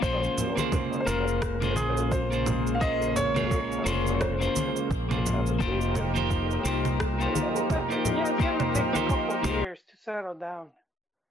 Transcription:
0.00 fretless electric bass A#1, analog synth pad C#3 G#3 A#3, clean electric guitar A#3 C#4 F4 G#4 C5, grand piano C5, kick, shaker
0.23 shaker
0.38 low conga, shaker
0.55 clean electric guitar A#3 C#4 F4 G#4 C5, high conga, shaker
0.72 kick, low conga, shaker
0.93 shaker
1.00 grand piano C5
1.05 fretless electric bass F1, clean electric guitar A#3 C#4 F4 G#4 C5, grand piano A#4, shaker
1.28 shaker
1.42 kick, cross-stick, shaker
1.60 clean electric guitar A#3 C#4 F4 G#4 C5, low conga, shaker
1.76 fretless electric bass A#1, grand piano G#4, high conga, shaker
1.97 shaker
2.11 grand piano C5, kick, shaker
2.30 clean electric guitar A#3 C#4 F4 G#4 C5, shaker
2.46 low conga, shaker
2.67 shaker
2.75 grand piano F5
2.80 clean electric guitar A#3 C#4 F4 G#4 C5, grand piano D#5, kick, shaker
3.02 shaker
3.16 grand piano C#5, low conga, shaker
3.34 clean electric guitar A#3 C#4 F4 G#4 C#5, high conga, low conga, shaker
3.51 kick, shaker
3.72 shaker
3.84 fretless electric bass F1, clean electric guitar A#3 C#4 F4 G#4 C5, shaker
4.07 shaker
4.14 grand piano C#5
4.21 grand piano C5, kick, cross-stick, low conga, shaker
4.39 clean electric guitar A#3 C#4 F4 G#4 C5, shaker
4.56 high conga, shaker
4.76 shaker
4.91 fretless electric bass A#1, kick, shaker
5.09 clean electric guitar A#3 C#4 F4 G#4 C5, low conga, shaker
5.26 low conga, shaker
5.46 shaker
5.59 fretless electric bass F1, analog synth pad F3 D#4 G4 A#4, clean electric guitar A#3 D#4 F4 G4 C5, kick, shaker
5.81 shaker
5.95 low conga, shaker
6.14 clean electric guitar A#3 D#4 F4 G4 C5, high conga, shaker
6.30 kick, shaker
6.51 shaker
6.63 fretless electric bass C2, clean electric guitar A#3 D#4 F4 G4 C5, shaker
6.85 low conga, shaker
7.00 kick, cross-stick, shaker
7.19 clean electric guitar A#3 D#4 F4 G4 C5, shaker
7.35 high conga, shaker
7.56 shaker
7.70 kick, low conga, shaker
7.89 clean electric guitar A#3 D#4 F4 G4 C5, shaker
8.05 low conga, shaker
8.25 shaker
8.38 clean electric guitar A#3 D#4 F4 G4 C5, kick, shaker
8.60 low conga, shaker
8.75 low conga, shaker
8.93 clean electric guitar A#3 D#4 F4 G4 C5, high conga, shaker
9.09 kick, shaker
9.30 shaker
9.43 fretless electric bass C2, clean electric guitar A#3 D#4 F4 G4 C5, low conga, shaker

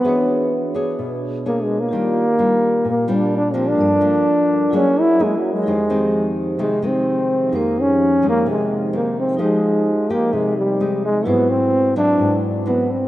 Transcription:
Already playing: trombone B3
0.02 nylon-string guitar E3 D4 G#4 C#5, vibraphone D4 F#4 G#4
0.08 vibraphone B4 C#5
0.74 nylon-string guitar D4 G#4 C#5
0.99 nylon-string guitar B2
1.46 trombone A#3, nylon-string guitar D4 G#4 C#5
1.64 trombone G#3
1.80 trombone A#3
1.89 nylon-string guitar D#3 G3 D4, vibraphone F4 G4
1.93 nylon-string guitar F4, vibraphone A#4 D5
2.39 nylon-string guitar G3 D4 F4
2.85 nylon-string guitar A#2
2.90 trombone A#3
3.08 nylon-string guitar G3 D4 F4
3.14 trombone D4
3.37 trombone D4
3.54 nylon-string guitar F3 A#3 D4, trombone C4, vibraphone F4 G4 A#4 D5
3.69 trombone D4
3.74 nylon-string guitar G2, vibraphone G3 F4 A4
3.79 vibraphone A#4 D5
4.01 nylon-string guitar F3 A#3 D4
4.69 vibraphone F#3 E4 G#4 A#4, nylon-string guitar F#3 A#3 E4
4.74 nylon-string guitar G#4, vibraphone C#5
4.78 trombone C#4
5.01 trombone E4
5.19 nylon-string guitar A#3 E4 G#4
5.24 trombone G#3
5.38 trombone F#3
5.54 trombone G#3
5.62 vibraphone F3 D#4 G4
5.66 nylon-string guitar F2 D#3 G#3 C4, vibraphone G#4 C5
5.89 nylon-string guitar D#3 G#3 C4
6.58 nylon-string guitar C3 D#3 G#3 C4, trombone G#3
6.82 nylon-string guitar D#3 G#3 C4
6.87 trombone C4
7.49 nylon-string guitar F2 D#3 G#3, vibraphone F3 D#4 G4
7.54 trombone A#3, vibraphone G#4 C5
7.81 trombone C#4
8.22 nylon-string guitar D#3 G#3 C4
8.29 trombone A#3
8.46 nylon-string guitar C3
8.51 trombone G#3
8.93 nylon-string guitar D#3 G#3 C4, trombone A#3
9.19 trombone C4
9.36 vibraphone F3 D#4 G4, nylon-string guitar F3 G#3 G4
9.40 trombone G#3, nylon-string guitar D#4, vibraphone C5
10.10 nylon-string guitar G#3 D#4 G4, trombone A#3
10.33 nylon-string guitar C3, trombone G#3
10.58 trombone G3
10.80 nylon-string guitar G#3 D#4 G4
11.05 trombone G#3
11.22 nylon-string guitar G#2 F#3, vibraphone G#3 E4 F#4, trombone B3
11.27 nylon-string guitar C4 E4, vibraphone B4 C5
11.50 trombone C4
11.96 nylon-string guitar F#3 C4 E4, trombone D4
12.19 nylon-string guitar G#2
12.66 nylon-string guitar F#3 C4 E4, trombone B3
12.91 trombone C4

